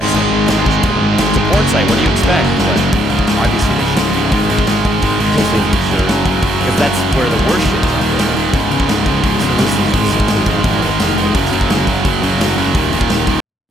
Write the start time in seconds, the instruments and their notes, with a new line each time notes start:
Already playing: overdriven electric guitar G#2 D#3, distorted electric guitar C4
0.00 overdriven electric guitar G#3, distorted electric guitar D#4 G#4
0.14 picked electric bass G#1, overdriven electric guitar G#2 D#3 G#3, crash
0.31 picked electric bass G#1
0.48 picked electric bass G#1, overdriven electric guitar G#2 D#3 G#3, distorted electric guitar C4 D#4 G#4, snare, crash
0.66 picked electric bass G#1, overdriven electric guitar G#2 D#3 G#3, kick
0.83 picked electric bass D#1, overdriven electric guitar G#2 D#3 G#3, kick, crash
1.01 picked electric bass G#1
1.18 picked electric bass G#1, overdriven electric guitar G#2 D#3 G#3, snare, crash
1.36 picked electric bass G#1, overdriven electric guitar G#2 D#3 G#3, kick
1.53 picked electric bass F#1, overdriven electric guitar F#2 C#3 F#3, distorted electric guitar A#3 C#4 F#4, kick, crash
1.70 picked electric bass F#1
1.88 picked electric bass F#1, overdriven electric guitar F#2 C#3 F#3, snare, crash
2.05 picked electric bass F#1, overdriven electric guitar F#2 C#3 F#3, distorted electric guitar A#3 C#4 F#4, kick
2.23 picked electric bass F#1, overdriven electric guitar F#2 C#3 F#3, kick, crash
2.41 picked electric bass F#1
2.58 picked electric bass F#1, overdriven electric guitar F#2 C#3 F#3, snare
2.76 picked electric bass F#1, overdriven electric guitar F#2 C#3 F#3, snare
2.93 picked electric bass C#1, overdriven electric guitar C#2 G#2 C#3, kick, open hi-hat
3.10 picked electric bass C#1, overdriven electric guitar C#2 G#2 C#3, open hi-hat
3.19 kick
3.27 picked electric bass C#1, overdriven electric guitar C#2 G#2 C#3, snare, open hi-hat
3.44 picked electric bass C#1, overdriven electric guitar C#2 G#2 C#3, kick, open hi-hat
3.62 picked electric bass C#1, overdriven electric guitar C#2 G#2 C#3, kick, open hi-hat
3.79 picked electric bass C#1, overdriven electric guitar C#2 G#2 C#3, open hi-hat
3.96 picked electric bass C#1, overdriven electric guitar C#2 G#2 C#3, snare, open hi-hat
4.13 overdriven electric guitar C#2 G#2 C#3, open hi-hat
4.32 picked electric bass G#1, overdriven electric guitar G#2 D#3 G#3, kick, open hi-hat
4.49 picked electric bass G#1, overdriven electric guitar G#2 D#3 G#3, open hi-hat
4.59 kick
4.66 picked electric bass G#1, overdriven electric guitar G#2 D#3 G#3, snare, open hi-hat
4.85 picked electric bass G#1, overdriven electric guitar G#2 D#3 G#3, kick, open hi-hat
5.02 picked electric bass G#1, overdriven electric guitar G#2 D#3 G#3, kick, open hi-hat
5.19 picked electric bass G#1, overdriven electric guitar G#2 D#3 G#3, open hi-hat
5.37 picked electric bass F1, overdriven electric guitar G#2 D#3 G#3, snare, open hi-hat
5.55 overdriven electric guitar G#2 D#3 G#3, open hi-hat
5.73 picked electric bass F#1, overdriven electric guitar F#2 C#3 F#3, kick, open hi-hat
5.90 picked electric bass F#1, overdriven electric guitar F#2 C#3 F#3, open hi-hat
5.99 kick
6.08 picked electric bass F#1, overdriven electric guitar F#2 C#3 F#3, snare, open hi-hat
6.25 picked electric bass F#1, overdriven electric guitar F#2 C#3 F#3, kick, open hi-hat
6.42 picked electric bass F#1, overdriven electric guitar F#2, kick, open hi-hat
6.46 overdriven electric guitar C#3 F#3
6.60 picked electric bass F#1, overdriven electric guitar F#2 C#3 F#3, open hi-hat
6.77 picked electric bass F#1, overdriven electric guitar F#2 C#3 F#3, snare, open hi-hat
6.95 overdriven electric guitar F#2 C#3 F#3, open hi-hat
7.12 picked electric bass D#1, overdriven electric guitar D#2 A#2 D#3, kick, open hi-hat
7.30 picked electric bass D#1, overdriven electric guitar D#2 A#2 D#3, open hi-hat
7.39 kick
7.48 picked electric bass D#1, overdriven electric guitar D#2 A#2 D#3, snare, open hi-hat
7.66 picked electric bass D#1, overdriven electric guitar D#2 A#2 D#3, kick, open hi-hat
7.83 picked electric bass D#1, overdriven electric guitar D#2 A#2 D#3, kick, open hi-hat
8.00 picked electric bass D#1, overdriven electric guitar D#2 A#2 D#3, open hi-hat
8.19 picked electric bass D#1, overdriven electric guitar D#2 A#2 D#3, snare, open hi-hat
8.36 overdriven electric guitar D#2 A#2 D#3, open hi-hat
8.53 picked electric bass C#1, overdriven electric guitar C#2 G#2 C#3, kick, open hi-hat
8.71 picked electric bass C#1, overdriven electric guitar C#2 G#2 C#3, open hi-hat
8.80 kick
8.89 picked electric bass C#1, overdriven electric guitar C#2 G#2 C#3, snare, open hi-hat
9.06 picked electric bass C#1, overdriven electric guitar C#2 G#2 C#3, kick, open hi-hat
9.24 picked electric bass C#1, overdriven electric guitar C#2 G#2 C#3, kick, open hi-hat
9.41 picked electric bass C#1, overdriven electric guitar C#2 G#2 C#3, open hi-hat
9.58 picked electric bass G1, overdriven electric guitar C#2 G#2 C#3, snare, open hi-hat
9.76 overdriven electric guitar C#2 G#2 C#3, open hi-hat
9.94 picked electric bass G#1, overdriven electric guitar G#2 D#3 G#3, kick, open hi-hat
10.11 picked electric bass G#1, overdriven electric guitar G#2 D#3 G#3, open hi-hat
10.20 kick
10.28 picked electric bass G#1, overdriven electric guitar G#2 D#3 G#3, snare, open hi-hat
10.46 picked electric bass G#1, overdriven electric guitar G#2 D#3 G#3, kick, open hi-hat
10.64 picked electric bass G#1, overdriven electric guitar G#2 D#3 G#3, kick, open hi-hat
10.82 picked electric bass G#1, overdriven electric guitar G#2 D#3 G#3, open hi-hat
10.99 picked electric bass F1, overdriven electric guitar G#2 D#3 G#3, snare, open hi-hat
11.16 overdriven electric guitar G#2 D#3 G#3, open hi-hat
11.35 picked electric bass F#1, overdriven electric guitar F#2 C#3 F#3, kick, open hi-hat
11.52 picked electric bass F#1, overdriven electric guitar F#2 C#3 F#3, open hi-hat
11.61 kick
11.70 picked electric bass F#1, overdriven electric guitar F#2 C#3 F#3, snare, open hi-hat
11.87 picked electric bass F#1, overdriven electric guitar F#2 C#3 F#3, kick, open hi-hat
12.05 picked electric bass F#1, overdriven electric guitar F#2 C#3 F#3, kick, open hi-hat
12.22 picked electric bass F#1, overdriven electric guitar F#2 C#3 F#3, open hi-hat
12.38 picked electric bass F#1, overdriven electric guitar F#2 C#3 F#3, snare, open hi-hat
12.57 overdriven electric guitar F#2 C#3 F#3, open hi-hat
12.75 picked electric bass D#1, overdriven electric guitar D#2 A#2 D#3, kick, open hi-hat
12.92 picked electric bass D#1, overdriven electric guitar D#2 A#2 D#3, open hi-hat
13.01 kick
13.10 picked electric bass D#1, overdriven electric guitar D#2 A#2 D#3, snare, open hi-hat
13.27 picked electric bass D#1, overdriven electric guitar D#2 A#2 D#3, kick, open hi-hat